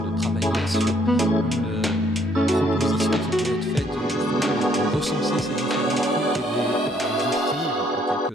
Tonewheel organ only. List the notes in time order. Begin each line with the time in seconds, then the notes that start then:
0.42 A3 C#4 E4 G#4
0.74 A3 C#4 E4 G#4
1.19 A3 C#4 E4 G#4
2.35 A3 C#4 E4 A4
2.80 A3 C#4 E4 G#4
3.00 A3 C#4 E4 G#4
3.77 B3 D4 F#4 G#4
4.93 B3 D4 F#4 G#4
5.06 B3 D4 F#4 G#4
6.23 B3 D4 F#4 G#4
6.35 B3 D4 F#4 G#4
7.00 B3 D4 F#4 G#4
7.64 B3 D4 F#4 G#4
7.97 B3 D4 F#4 G#4